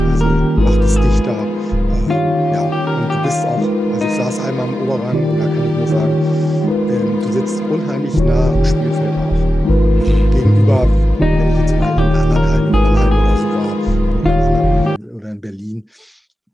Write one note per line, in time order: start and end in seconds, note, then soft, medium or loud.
0.00 0.44 D#1 loud
0.00 0.56 D#3 medium
0.00 0.57 D#3 medium
0.00 0.56 G3 medium
0.00 0.56 A#3 medium
0.00 0.58 A#3 medium
0.00 0.56 C#4 medium
0.00 0.58 C#4 medium
0.00 0.58 F4 medium
0.00 0.17 G4 medium
0.00 0.55 G4 medium
0.00 0.59 G4 medium
0.21 0.57 A#4 medium
0.57 1.20 G#1 loud
0.57 6.61 D#3 medium
0.57 2.08 F3 medium
0.57 2.06 G#3 medium
0.57 2.08 G#3 medium
0.57 2.08 B3 medium
0.57 2.07 D#4 medium
0.57 2.08 F4 medium
0.57 0.80 G#4 medium
0.61 2.08 A#4 medium
0.61 2.09 B4 medium
0.80 0.96 G4 medium
0.96 2.06 G#4 medium
1.72 2.03 D1 medium
2.06 3.57 D#3 medium
2.06 3.59 G3 medium
2.06 3.59 A#3 medium
2.06 3.59 C#4 medium
2.06 3.57 D#4 medium
2.06 3.58 F4 medium
2.06 3.59 G4 medium
2.10 2.67 F4 loud
2.10 3.59 G4 medium
2.10 3.59 C#5 medium
2.72 2.85 G4 medium
2.87 3.06 A#4 medium
3.10 3.23 G4 medium
3.24 3.58 F4 medium
3.57 5.08 G#3 medium
3.57 5.09 D#4 medium
3.57 5.09 F4 medium
3.57 5.10 A#4 medium
3.61 5.12 F3 medium
3.61 5.12 G#3 medium
3.61 5.12 B3 medium
3.61 5.12 F4 medium
3.61 5.11 B4 medium
4.01 4.21 D#4 medium
5.12 5.88 D#3 medium
5.12 6.63 G3 medium
5.12 5.88 A#3 medium
5.12 5.89 D#4 medium
5.12 5.89 F4 medium
5.12 6.63 G4 medium
5.12 5.90 G4 medium
5.12 5.88 D5 medium
5.12 5.90 D5 medium
5.89 6.65 D#3 medium
5.89 6.64 A#3 medium
5.89 6.64 C#4 medium
5.89 6.63 D#4 medium
5.89 6.65 F4 medium
5.89 6.66 G4 medium
5.89 6.67 C#5 medium
6.63 11.92 D#3 medium
6.63 8.15 F3 medium
6.63 8.13 G#3 medium
6.63 8.15 G#3 medium
6.63 8.15 B3 medium
6.63 8.14 D#4 medium
6.63 8.15 F4 medium
6.63 8.14 F4 medium
6.68 8.15 A#4 medium
6.68 8.16 B4 medium
8.14 8.48 D#1 loud
8.14 9.64 D#3 medium
8.14 9.66 G3 medium
8.14 9.66 A#3 medium
8.14 9.66 C#4 medium
8.14 9.65 D#4 medium
8.14 9.65 F4 medium
8.14 9.66 G4 medium
8.18 8.25 F#4 soft
8.18 9.67 C#5 medium
8.25 9.70 G4 medium
8.54 8.73 F1 medium
9.16 9.22 D#1 soft
9.31 9.62 D#1 medium
9.64 11.19 F3 medium
9.64 11.15 G#3 medium
9.64 11.19 G#3 medium
9.64 11.19 B3 medium
9.64 11.16 D#4 medium
9.64 11.18 F4 medium
9.64 11.17 F4 medium
9.69 10.00 G#1 loud
9.69 11.18 A#4 medium
9.69 11.18 B4 medium
10.07 10.38 G#1 medium
10.44 10.76 G#2 medium
10.82 11.14 G#1 medium
11.19 11.83 D#1 loud
11.19 11.96 D#3 medium
11.19 12.70 G3 medium
11.19 11.94 A#3 medium
11.19 11.96 D#4 medium
11.19 11.78 D#4 loud
11.19 11.96 F4 medium
11.19 11.94 G4 medium
11.19 11.97 G4 medium
11.19 11.95 D5 medium
11.19 11.97 D5 medium
11.82 11.98 F4 medium
11.95 12.59 D#1 loud
11.95 12.70 D#3 medium
11.95 12.73 D#3 medium
11.95 12.71 A#3 medium
11.95 12.71 C#4 medium
11.95 12.70 D#4 medium
11.95 12.72 F4 medium
11.95 12.71 G4 medium
11.95 12.31 G4 medium
11.99 12.74 G4 medium
11.99 12.74 C#5 medium
12.36 12.70 A#4 medium
12.70 13.35 G#1 loud
12.70 14.96 D#3 medium
12.70 14.22 F3 medium
12.70 14.20 G#3 medium
12.70 14.22 G#3 medium
12.70 14.22 B3 medium
12.70 14.21 D#4 medium
12.70 14.22 F4 medium
12.70 14.21 F4 medium
12.70 12.94 G#4 medium
12.74 14.22 A#4 medium
12.74 14.23 B4 medium
12.97 13.10 G4 medium
13.11 14.21 G#4 medium
13.87 14.18 D1 medium
14.23 14.56 D#1 loud
14.23 14.96 D#3 medium
14.23 14.96 G3 medium
14.23 14.96 A#3 medium
14.23 14.96 C#4 medium
14.23 14.96 D#4 medium
14.23 14.82 F4 loud
14.23 14.96 F4 medium
14.23 14.96 G4 medium
14.27 14.96 G4 medium
14.27 14.96 C#5 medium
14.63 14.81 F1 medium
14.86 14.96 G4 medium